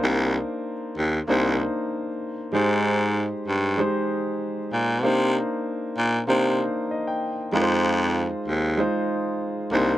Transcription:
<<
  \new Staff \with { instrumentName = "Grand piano" } { \time 4/4 \key c \minor \tempo 4 = 96 << { r1 | r1 | r2. ees''16 g''8. | r1 | } \\ { <bes d' ees' c''>4 r4 <bes d' ees' c''>4~ <bes d' ees' c''>16 r8. | <aes ees' g' c''>4~ <aes ees' g' c''>16 r8. <aes ees' g' c''>4~ <aes ees' g' c''>16 r8. | <bes d' ees' c''>4~ <bes d' ees' c''>16 r8. <bes d' ees' c''>4~ <bes d' ees' c''>16 r8. | <aes ees' f' bes' c''>4~ <aes ees' f' bes' c''>16 r8. <aes ees' f' c''>4~ <aes ees' f' c''>16 r16 <bes d' ees' c''>8 | } >> }
  \new Staff \with { instrumentName = "Baritone saxophone" } { \clef bass \time 4/4 \key c \minor c,8. r8. ees,8 c,8. r4 r16 | aes,4~ aes,16 r16 g,8. r4 r16 bes,8 | c8. r8. bes,8 c8. r4 r16 | f,4~ f,16 r16 ees,8. r4 r16 c,8 | }
>>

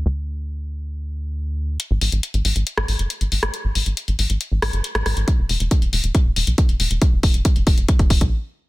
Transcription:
<<
  \new Staff \with { instrumentName = "Analog synth bass" } { \clef bass \time 4/4 \key f \lydian \tempo 4 = 138 d,1 | r16 a,,16 a,,16 a,,16 r16 a,,16 a,,16 a,,16 r16 a,,16 a,,16 g,,16 r16 a,,16 a,,16 a,,16 | r16 a,,16 a,,16 a,,16 r16 a,,16 a,,16 a,,16 r16 a,,16 a,,16 g,,16 r16 a,,16 a,,16 a,,16 | r16 f,,16 f,,16 f,,16 r16 f,,16 f,,16 f,,16 r16 f,,16 f,,16 c,16 r16 f,,16 f,,16 f,,16 |
r16 f,,16 f,,16 f,,16 r16 f,,16 f,,16 f,,16 r16 f,,16 f,,16 c,16 r4 | }
  \new DrumStaff \with { instrumentName = "Drums" } \drummode { \time 4/4 r4 r4 r4 r4 | hh8 hho16 hh16 hh16 hh16 hho16 hh16 hh16 ss16 hho16 hh16 hh16 hh16 hho16 <hh ss>16 | hh8 hho16 hh16 hh16 hh16 hho16 hh16 hh8 <hho ss>16 hh16 hh16 <hh ss>16 <hho ss>16 hh16 | <hh bd>8 hho16 hh16 <hh bd>16 hh16 hho16 hh16 <hh bd>8 hho16 hh16 <hh bd>16 hh16 hho16 hh16 |
<hh bd>8 <hho bd>16 hh16 <hh bd>16 hh16 <hho bd>16 hh16 <hh bd>16 <hh bd>16 <hho bd>16 <hh bd>16 r4 | }
>>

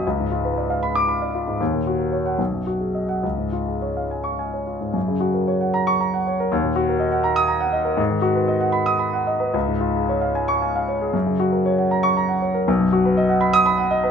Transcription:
\new Staff \with { instrumentName = "Grand piano" } { \time 6/8 \key fis \major \tempo 4. = 77 << { r4. r16 d'''8 r8. | r4 r16 fis''16 r4 r16 fis''16 | r4. r16 cis'''8 r8. | r4. r16 cis'''8 r8. |
r4. r16 dis'''8 r8. | r4. r16 dis'''8 r8. | r4. r16 cis'''8 r8. | r4. r16 cis'''8 r8. |
r4. r16 dis'''8 r8. | } \\ { cis,16 gis,16 eis'16 b'16 d''16 eis''16 b''8 b''16 d''16 eis'16 gis,16 | dis,16 ais,16 fis'16 ais'16 cis''8 b,,16 fis,16 fis'16 gis'16 dis''8 | cis,16 gis,16 eis'16 gis'16 cis''16 eis''16 gis''8 gis''16 cis''16 eis'16 gis,16 | fis,16 cis16 fis'16 ais'16 cis''16 fis''16 ais''8 ais''16 fis''16 cis''16 ais'16 |
dis,16 ais,16 fis'16 ais'16 dis''16 fis''16 ais''8 ais''16 fis''16 dis''16 ais'16 | gis,16 dis16 fis'16 b'16 dis''16 fis''16 b''8 b''16 fis''16 dis''16 b'16 | cis,16 gis,16 eis'16 gis'16 cis''16 eis''16 gis''8 gis''16 eis''16 cis''16 gis'16 | fis,16 cis16 fis'16 ais'16 cis''16 fis''16 ais''8 ais''16 fis''16 cis''16 ais'16 |
b,,16 fis,16 fis'16 b'16 dis''16 fis''16 b''8 b''16 fis''16 dis''16 b'16 | } >> }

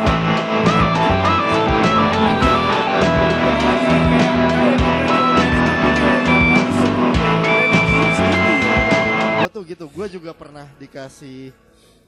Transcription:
<<
  \new Staff \with { instrumentName = "Lead electric guitar" } { \time 4/4 \key e \minor \tempo 4 = 102 r4 e''16 d''16 a'16 g'16 e''16 d''16 a'16 g'16 e''16 d''16 a'16 g'16 | e''16 d''16 a'16 g'16 e'2. | r8 e''8 a''4. d'''8 r4 | r8 d'''4. c'''2 | }
  \new Staff \with { instrumentName = "Overdriven electric guitar" } { \clef bass \time 4/4 \key e \minor <a, e a c' e'>4. <a, e a c' e'>2~ <a, e a c' e'>8 | <e, b, e g b e'>4. <e, b, e g b e'>2~ <e, b, e g b e'>8 | <e, b, e g b e'>4. <e, b, e g b e'>2~ <e, b, e g b e'>8 | <a, e a c' e'>4. <a, e a c' e'>2~ <a, e a c' e'>8 | }
  \new Staff \with { instrumentName = "Fingered electric bass" } { \clef bass \time 4/4 \key e \minor a,,8 r8 a,,8. fis,8 r16 a,8 a,,16 g,,16 fis,,16 e,,16 | e,,8 r8 e,,8. d,8 r16 e,8 r16 e,8 r16 | e,,8 r8 e,,8. d,8 r16 e,8 r16 g,,8 r16 | a,,8 r8 a,,8. fis,8 r16 a,8 r16 a,8 r16 | }
  \new DrumStaff \with { instrumentName = "Drums" } \drummode { \time 4/4 <bd cymr>8 cymr8 <cymr sn>16 bd16 cymr16 bd16 cymr8 cymr16 bd16 <cymr sn>8 cymr8 | <bd cymr>8 <cymr sn>8 <cymr sn>16 bd16 cymr8 cymr16 sn16 cymr16 bd16 <cymr sn>8 cymr8 | <bd cymr>8 cymr8 <cymr sn>16 bd16 cymr8 cymr8 cymr16 bd16 <cymr sn>8 cymr8 | <bd cymr>8 cymr8 <cymr sn>16 bd16 cymr8 cymr8 <cymr sn>16 bd16 <cymr sn>8 cymr8 | }
>>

